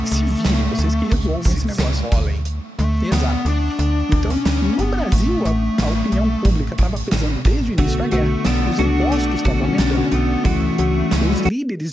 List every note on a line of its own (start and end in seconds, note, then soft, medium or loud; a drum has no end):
0.00 1.09 A3 medium
0.11 0.36 C#2 loud
0.11 closed hi-hat medium
0.45 0.69 C#2 loud
0.45 snare medium
0.45 closed hi-hat medium
0.78 1.02 D2 medium
0.78 closed hi-hat medium
1.12 1.36 C#2 medium
1.12 kick medium
1.12 closed hi-hat medium
1.45 1.69 C#2 medium
1.45 kick medium
1.45 closed hi-hat medium
1.78 2.02 C#2 loud
1.78 snare loud
1.78 closed hi-hat medium
2.12 2.60 D2 medium
2.12 kick loud
2.12 closed hi-hat medium
2.45 closed hi-hat medium
2.79 3.03 D2 loud
2.79 3.12 A3 medium
2.79 closed hi-hat medium
3.12 3.36 D2 loud
3.12 3.47 B3 medium
3.12 snare medium
3.12 closed hi-hat medium
3.45 3.69 D2 medium
3.45 4.31 D4 medium
3.45 closed hi-hat medium
3.79 4.03 D2 medium
3.79 closed hi-hat medium
4.12 4.36 D2 medium
4.12 kick medium
4.12 closed hi-hat medium
4.30 4.81 C#4 medium
4.30 closed hi-hat medium
4.45 4.69 D2 medium
4.45 snare loud
4.45 closed hi-hat medium
4.79 5.03 G1 medium
4.79 5.10 B3 medium
4.79 closed hi-hat medium
5.12 5.36 A1 loud
5.12 6.42 A3 medium
5.12 kick medium
5.12 closed hi-hat medium
5.45 5.69 A1 loud
5.45 closed hi-hat medium
5.78 6.03 A1 loud
5.78 snare medium
5.78 closed hi-hat medium
6.12 6.36 B1 medium
6.12 closed hi-hat medium
6.45 6.69 A1 loud
6.45 kick medium
6.45 closed hi-hat medium
6.78 7.02 A1 medium
6.78 kick medium
6.78 closed hi-hat medium
6.96 closed hi-hat medium
7.11 7.36 A1 medium
7.11 snare loud
7.11 closed hi-hat medium
7.45 7.69 A1 medium
7.45 kick medium
7.45 closed hi-hat medium
7.78 8.02 B1 loud
7.78 8.06 D3 medium
7.78 8.06 A3 medium
7.78 8.12 A3 medium
7.78 8.06 B3 medium
7.78 8.07 F#4 medium
7.78 8.78 F#4 medium
7.78 kick medium
7.78 closed hi-hat medium
8.11 8.36 B1 medium
8.11 8.67 D3 medium
8.11 8.67 A3 medium
8.11 9.11 A3 medium
8.11 8.45 A3 medium
8.11 8.68 B3 medium
8.11 8.68 F#4 medium
8.11 closed hi-hat medium
8.45 8.70 B1 medium
8.45 8.80 B3 medium
8.45 9.77 D4 medium
8.45 snare medium
8.45 closed hi-hat medium
8.78 9.14 C#2 medium
8.78 9.34 A3 medium
8.78 9.34 B3 medium
8.78 9.34 D4 medium
8.78 9.63 D4 medium
8.78 9.45 F#4 medium
8.78 9.35 F#4 medium
8.78 closed hi-hat medium
9.12 9.36 B1 loud
9.12 10.12 A3 medium
9.12 closed hi-hat medium
9.44 9.69 B1 medium
9.44 9.87 D3 medium
9.44 9.87 A3 medium
9.44 9.87 B3 medium
9.44 10.46 F#4 medium
9.44 9.87 F#4 medium
9.44 kick medium
9.44 closed hi-hat medium
9.64 10.13 C#4 medium
9.78 10.03 B1 medium
9.78 10.53 D4 medium
9.78 snare loud
9.78 closed hi-hat medium
9.96 10.37 D3 medium
9.96 10.37 A3 medium
9.96 10.37 B3 medium
9.96 10.37 F#4 medium
10.12 10.36 B1 medium
10.12 10.78 A3 medium
10.12 10.45 B3 medium
10.12 closed hi-hat medium
10.44 10.69 C#2 medium
10.44 10.73 E3 medium
10.44 11.49 E3 medium
10.44 10.73 A3 medium
10.44 11.33 A3 medium
10.44 10.73 C#4 medium
10.44 10.73 F#4 medium
10.44 11.45 F#4 medium
10.44 kick loud
10.44 closed hi-hat medium
10.78 11.03 C#2 loud
10.78 11.34 E3 medium
10.78 11.34 A3 medium
10.78 11.49 A3 medium
10.78 11.34 C#4 medium
10.78 11.35 F#4 medium
10.78 closed hi-hat medium
11.11 11.36 C#2 loud
11.11 11.49 C#4 medium
11.11 snare medium
11.11 closed hi-hat medium
11.33 11.49 G3 medium
11.44 11.49 D2 medium
11.44 11.49 E3 medium
11.44 11.49 A3 medium
11.44 11.49 C#4 medium
11.44 11.49 F#4 medium
11.44 closed hi-hat medium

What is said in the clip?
que se virem, vocês que resolvam se esse negócio. Se enrolem. Exato. Então, no Brasil, a, a opinião pública estava pesando desde o início da guerra. Os impostos estavam aumentando. Os líderes